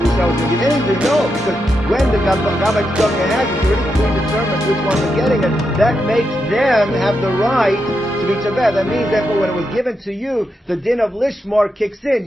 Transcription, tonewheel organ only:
0.00 1.97 F3 medium
0.00 1.97 A#3 medium
0.00 1.96 G#4 medium
0.06 2.95 C4 medium
0.06 1.99 D4 medium
2.00 4.90 D#3 medium
2.00 5.87 G#3 medium
2.00 3.93 F4 medium
2.00 2.97 G4 medium
2.97 3.94 C#4 medium
2.97 3.94 A#4 medium
3.95 4.92 C4 medium
3.95 4.92 G#4 medium
3.95 4.92 C5 medium
4.92 5.89 C#3 medium
4.92 5.89 D#3 medium
4.92 5.89 F4 medium
4.92 5.89 A#4 medium
5.89 6.87 D#3 soft
5.89 6.88 G#3 soft
5.89 6.87 C4 soft
5.89 6.87 G#4 soft
5.89 8.81 C5 soft
6.89 7.86 C3 soft
6.89 7.86 A#3 soft
6.89 7.86 G5 soft
7.87 8.84 F3 soft
7.87 9.79 C4 soft
7.87 8.84 G#4 soft
8.86 9.79 D#3 soft
8.86 9.79 F#4 soft
8.86 9.79 A4 medium

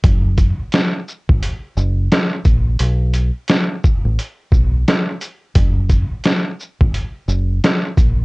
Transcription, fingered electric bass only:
0.04 0.53 F#1 medium
1.29 1.41 G#1 medium
1.77 2.07 F#1 medium
2.45 2.76 A#1 medium
2.80 3.29 B1 medium
4.05 4.17 A1 medium
4.52 4.83 B1 medium
5.56 6.05 F#1 loud
6.81 6.93 G#1 medium
7.28 7.59 F#1 loud
7.98 8.25 A#1 medium

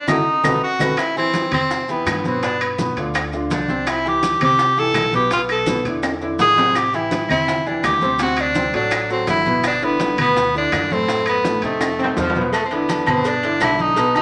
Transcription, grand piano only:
0.08 0.20 E4 loud
0.08 0.20 F#4 loud
0.08 0.20 A4 medium
0.44 0.56 F#4 medium
0.44 0.56 A4 loud
0.44 0.56 B4 medium
0.81 0.93 F#4 medium
0.81 0.92 A4 medium
0.81 0.93 B4 medium
1.17 1.46 E3 medium
1.17 1.46 E4 medium
1.17 1.47 G4 medium
1.53 1.82 C3 medium
1.53 1.82 C4 medium
1.53 1.83 C5 medium
1.88 2.18 E3 medium
1.88 2.19 E4 medium
1.88 2.18 G4 medium
2.25 2.40 B2 medium
2.25 2.40 B3 medium
2.25 2.40 B4 medium
2.43 2.72 B2 medium
2.43 2.72 B3 medium
2.43 2.73 B4 medium
2.79 2.94 B2 medium
2.79 2.94 B3 medium
2.79 2.94 B4 medium
2.98 3.27 D3 medium
2.98 3.27 D4 medium
2.98 3.27 F4 medium
3.33 3.63 D3 medium
3.33 3.63 D4 medium
3.33 3.63 F4 medium
3.69 3.99 C3 medium
3.69 3.99 C4 medium
3.69 3.99 C5 medium
4.05 4.35 E3 medium
4.05 4.35 E4 medium
4.05 4.35 G4 medium
4.41 4.71 C3 medium
4.41 4.71 C4 medium
4.41 4.71 C5 medium
4.78 5.07 E3 medium
4.78 5.07 E4 medium
4.78 5.08 G4 medium
5.14 5.28 B2 medium
5.14 5.28 B3 medium
5.14 5.29 B4 medium
5.32 5.61 B2 medium
5.32 5.61 B3 medium
5.32 5.62 B4 medium
5.68 5.83 B2 medium
5.68 5.83 B3 medium
5.68 5.83 B4 medium
5.86 6.15 D3 medium
5.86 6.16 D4 medium
5.86 6.16 E4 medium
6.22 6.51 D3 medium
6.22 6.52 D4 medium
6.22 6.52 E4 medium
6.58 6.87 C3 medium
6.58 6.88 C4 medium
6.58 6.88 C5 medium
6.94 7.24 E3 medium
6.94 7.24 E4 medium
6.94 7.24 G4 medium
7.30 7.60 C3 medium
7.30 7.60 C4 medium
7.30 7.60 C5 medium
7.66 7.96 E3 medium
7.66 7.96 E4 medium
7.66 7.96 G4 medium
8.02 8.17 C3 medium
8.02 8.17 C4 medium
8.02 8.17 C5 medium
8.20 8.50 C3 medium
8.20 8.50 C4 medium
8.20 8.50 C5 medium
8.56 8.71 C3 medium
8.56 8.71 C4 medium
8.56 8.71 C5 medium
8.74 9.03 F#3 medium
8.74 9.04 F#4 medium
8.74 9.04 A4 medium
9.10 9.40 F#3 medium
9.10 9.40 F#4 medium
9.10 9.40 A4 medium
9.46 9.76 B2 medium
9.46 9.76 B3 medium
9.46 9.76 B4 medium
9.82 10.12 D3 medium
9.82 10.12 D4 medium
9.82 10.12 E4 medium
10.19 10.48 B2 medium
10.19 10.48 B3 medium
10.19 10.49 B4 medium
10.55 10.84 D3 medium
10.55 10.84 D4 medium
10.55 10.85 E4 medium
10.91 11.06 A2 medium
10.91 11.06 A3 medium
10.91 11.06 A4 medium
11.09 11.39 A2 medium
11.09 11.39 A3 medium
11.09 11.39 A4 medium
11.46 11.60 A2 medium
11.46 11.60 A3 medium
11.46 11.60 A4 medium
11.63 11.93 C3 medium
11.63 11.93 C4 medium
11.63 11.93 D#4 medium
11.99 12.29 C3 medium
11.99 12.29 C4 medium
11.99 12.29 D#4 medium
12.36 12.50 B2 medium
12.36 12.50 B3 medium
12.36 12.51 B4 medium
12.72 13.01 D3 medium
12.72 13.01 D4 medium
12.72 13.02 E4 medium
13.08 13.37 B2 medium
13.08 13.37 B3 medium
13.08 13.37 B4 medium
13.44 13.58 D3 medium
13.44 13.59 D4 medium
13.44 13.59 E4 medium
13.61 13.91 D3 medium
13.61 13.91 D4 medium
13.61 13.91 E4 medium
13.97 14.12 B2 medium
13.97 14.13 B3 medium
13.97 14.13 B4 medium
14.15 14.22 D#3 medium
14.15 14.22 D#4 medium
14.15 14.22 F#4 medium

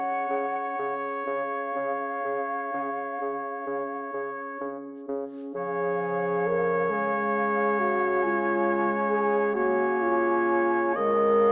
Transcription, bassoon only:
0.30 0.46 C#3 soft
0.79 0.95 C#3 soft
1.27 1.43 C#3 soft
1.76 1.92 C#3 soft
2.25 2.41 C#3 soft
2.74 2.90 C#3 soft
3.21 3.37 C#3 soft
3.67 3.83 C#3 soft
4.13 4.29 C#3 soft
4.61 4.77 C#3 soft
5.08 5.24 C#3 soft
5.55 10.93 C#3 medium
10.97 11.52 C#3 medium

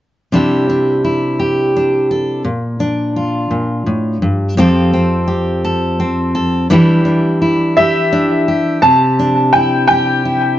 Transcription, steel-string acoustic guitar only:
0.32 2.45 C3 medium
0.32 2.42 G3 soft
0.32 0.69 D4 soft
0.32 1.03 E4 soft
0.32 1.38 G4 soft
0.69 1.75 D4 soft
1.04 2.42 E4 soft
1.39 2.10 G4 soft
1.76 2.42 D4 soft
2.11 2.42 A4 soft
2.45 3.49 A#2 medium
2.80 4.53 D4 soft
3.16 4.54 F4 soft
3.51 3.86 A#2 soft
3.86 4.22 A2 soft
4.22 4.57 G2 soft
4.57 6.70 F2 medium
4.57 6.70 F3 soft
4.57 4.93 C4 soft
4.57 5.27 G4 soft
4.57 5.63 A4 medium
4.93 5.99 C4 soft
5.28 6.71 G4 soft
5.65 6.34 A4 soft
6.00 6.71 C4 soft
6.35 6.66 A4 soft
6.70 8.78 E3 medium
6.70 8.79 G3 medium
6.70 7.04 D4 medium
6.70 7.40 E4 soft
6.70 7.76 G4 medium
7.05 8.11 D4 soft
7.42 8.79 E4 soft
7.77 8.47 G4 soft
8.13 8.79 D4 soft
8.48 9.89 G4 soft
8.83 10.58 C3 medium
9.19 10.58 D4 soft
9.55 10.24 E4 soft
9.91 10.58 G4 soft
10.25 10.58 E4 soft

